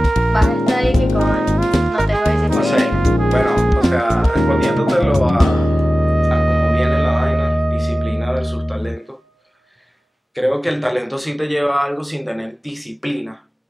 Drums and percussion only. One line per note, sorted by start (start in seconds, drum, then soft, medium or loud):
0.04 kick medium
0.04 snare soft
0.04 ride medium
0.16 ride medium
0.42 kick medium
0.42 hi-hat pedal medium
0.42 ride medium
0.68 snare loud
0.68 ride medium
0.94 kick medium
0.94 hi-hat pedal medium
0.94 ride medium
1.10 ride medium
1.21 ride medium
1.47 hi-hat pedal medium
1.47 ride medium
1.62 snare soft
1.62 ride medium
1.73 snare loud
1.73 ride medium
2.00 hi-hat pedal medium
2.00 ride medium
2.14 snare soft
2.25 ride medium
2.52 hi-hat pedal medium
2.52 ride medium
2.67 ride medium
2.78 snare loud
2.78 ride medium
3.05 kick medium
3.05 hi-hat pedal medium
3.05 ride soft
3.31 ride medium
3.46 snare soft
3.58 hi-hat pedal medium
3.58 ride medium
3.72 kick medium
3.83 snare loud
3.83 ride medium
3.98 snare soft
4.10 hi-hat pedal medium
4.10 ride medium
4.24 kick medium
4.24 ride medium
4.36 snare soft
4.62 snare medium
4.62 hi-hat pedal medium
4.77 mid tom medium
4.88 snare medium
5.14 floor tom medium
5.14 hi-hat pedal medium
5.29 floor tom medium
5.40 kick medium
5.40 snare medium
5.40 china medium